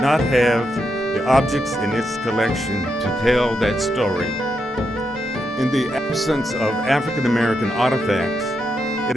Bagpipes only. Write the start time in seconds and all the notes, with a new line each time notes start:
0.00 A4
0.20 C5
0.41 B4
0.59 A4
0.79 G4
1.18 A4
1.36 D5
1.74 B4
1.92 A4
2.30 B4
2.44 D5
2.50 C5
2.84 D5 E5
3.06 B4
3.63 G4
3.81 A4
4.01 B4
4.16 C5 D5
4.39 B4
4.58 A4
4.74 A4 B4
4.97 B4
5.16 C5
5.35 D5
5.89 G4 E5
6.12 A4
6.32 B4
6.50 C5
6.70 B4
6.83 D5
6.88 A4
7.08 C5
7.27 B4
7.41 A4 D5
7.64 G4
8.01 A4
8.20 G4
8.40 A4
8.59 B4
8.78 C5
8.98 B4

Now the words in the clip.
not have the objects in its collection to tell that story. In the absence of African American artifacts, it